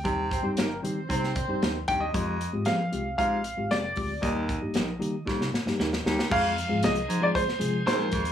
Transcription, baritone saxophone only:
\new Staff \with { instrumentName = "Baritone saxophone" } { \clef bass \time 4/4 \key f \dorian \tempo 4 = 115 c8. r4 r16 c8 r4 g,8 | f,8. r4 r16 aes,8 r4. | ees,8. r4 r16 f,8 r4 ees,8 | f,8 r4 aes,8 r4 ees,8 f,8 | }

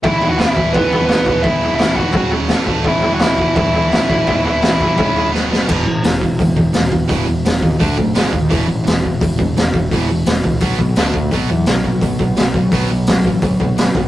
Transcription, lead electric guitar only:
\new Staff \with { instrumentName = "Lead electric guitar" } { \time 4/4 \key e \major \tempo 4 = 170 <e' e''>8. <fis' fis''>16 <e' e''>4 <b b'>4 <b b'>4 | <e' e''>4 <e' e''>8 <fis' fis''>4 r4. | <e' e''>8. <fis' fis''>16 <e' e''>4 <e' e''>2~ | <e' e''>2. r4 |
r1 | r1 | r1 | r1 |
r1 | r1 | }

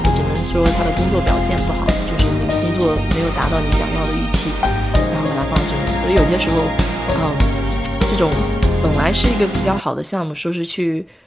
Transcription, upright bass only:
\new Staff \with { instrumentName = "Upright bass" } { \clef bass \time 4/4 \key f \minor \tempo 4 = 98 f,,8. f,,8. f,,8 f,,4. g,,8 | g,,8. g,,8. g,,2 aes,,8 | bes,,8. bes,,8. bes,,8 bes,,4. f,,8 | g,,8. g,,8. g,,8 f,,4 r8 c,8 | }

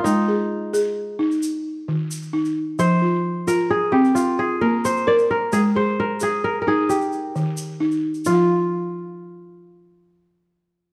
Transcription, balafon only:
\new Staff \with { instrumentName = "Balafon" } { \time 12/8 \key aes \major \tempo 4. = 88 << { r8 aes'4. r1 | r8 f'4. r1 | r8 aes'4. r1 | <f f' f''>1. | } \\ { aes4 r8 aes'4 ees'8 r4 ees4 ees'4 | f4 r8 f'4 c'8 r4 bes4 bes'4 | aes4 r8 aes'4 ees'8 r4 ees4 ees'4 | r1. | } >> }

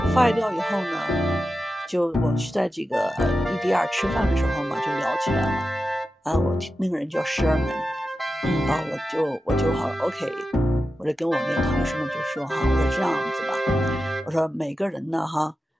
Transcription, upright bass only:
\new Staff \with { instrumentName = "Upright bass" } { \clef bass \time 4/4 \key c \mixolydian \tempo 4 = 114 f,16. r4. r32 f,16. r4. r32 | bes,,16. r4. r32 f,,16. r4 r16 a,,32 bes,,32 b,,32 | c,16. r4. r32 g,,16. r4. r32 | f,16. r4. r32 c,16. r4. r32 |
c,16. r4. r32 g,,16. r4. r32 | bes,,16. r4. r32 f,,16. r4. r32 | c,16. r4. r32 g,,16. r4. r32 | }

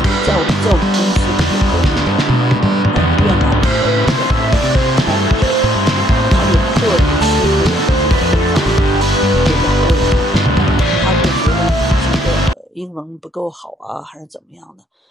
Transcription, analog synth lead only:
\new Staff \with { instrumentName = "Analog synth lead" } { \time 4/4 \key a \minor \tempo 4 = 134 r1 | r1 | c''8 b'8 c''8 e''8 d''8 c''8 a'4 | c''4 c''2 r4 |
a'8 g'8 a'8 c''8 b'8 a'8 g'4 | b'4 b'2 r4 | d''8 c''8 d''8 f''8 e''8 r4. | }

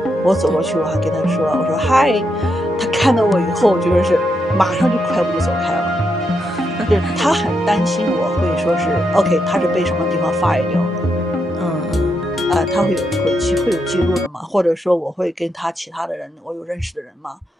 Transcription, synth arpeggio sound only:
\new Staff \with { instrumentName = "Synth arpeggio sound" } { \clef bass \time 4/4 \key f \minor \tempo 4 = 101 c'8 f,8 r8 aes,8 f8 c'8 f,8 r8 | f,8 r8 aes,8 f8 c'8 f,8 r8 aes,8 | f8 c'8 f,8 r8 aes,8 f8 c'8 f,8 | r8 aes,8 f8 c'8 f,8 r8 aes,8 f8 |
c'8 f,8 r8 aes,8 f8 f,8 c'8 r8 | des,8 r8 f,8 des8 aes,8 des,8 r8 f,8 | }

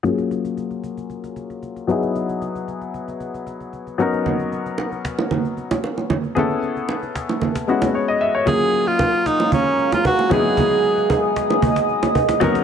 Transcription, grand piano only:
\new Staff \with { instrumentName = "Grand piano" } { \time 4/4 \key fis \major \tempo 4 = 114 << { r1 | r1 | r1 | r2. cis''16 dis''16 e''16 cis''16~ |
cis''16 r2. r8. | r1 | } \\ { <fis ais cis' eis' gis'>2.~ <fis ais cis' eis' gis'>8 <fis b dis' e' gis'>8~ | <fis b dis' e' gis'>2.~ <fis b dis' e' gis'>8 <fis b cis' dis' ais'>8~ | <fis b cis' dis' ais'>2.~ <fis b cis' dis' ais'>8 r8 | <b cis' e' gis' a'>2~ <b cis' e' gis' a'>8 <gis b cis' e' fis'>4. |
<fis ais cis' eis' gis'>2.~ <fis ais cis' eis' gis'>8 <fis b dis' e' gis'>8~ | <fis b dis' e' gis'>2.~ <fis b dis' e' gis'>8 <fis b cis' dis' ais'>8 | } >> }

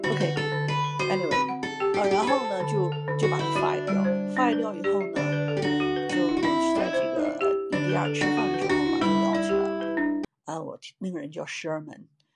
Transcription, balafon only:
\new Staff \with { instrumentName = "Balafon" } { \time 4/4 \key d \mixolydian \tempo 4 = 94 << { <d'' e''>16 b'16 a'8. b''8. r16 fis''8 g''16 e''8 g''16 a''16~ | a''16 r16 a'8. b'8. r16 c''8 d''16 b'8 d''16 e''16~ | e''16 b'16 a'8 fis'16 b'8 e'16 e''8 g''8. e''8. | r16 b'16 a'8 fis'16 b'8 e'16 b'8 d''8. b'8. | } \\ { d8 r16 d8 r16 fis'8 c'8 r16 g'8 r16 c''8 | d8 r16 d8 r16 fis'8 g8 r16 d'8 r16 g'8 | d8 r16 d'8 r16 d'8 c'8 r16 c''8 r16 g'8 | d8 r16 d'8 r16 d'8 g8 r16 g'8 r16 d'8 | } >> }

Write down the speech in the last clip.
OK，Anyway，呃，然后呢，就就把它 fire 掉了。fire 掉以后呢，就我们去在这个 EDR 吃饭的时候嘛，就聊起来了。啊，我那个人叫 Sherman，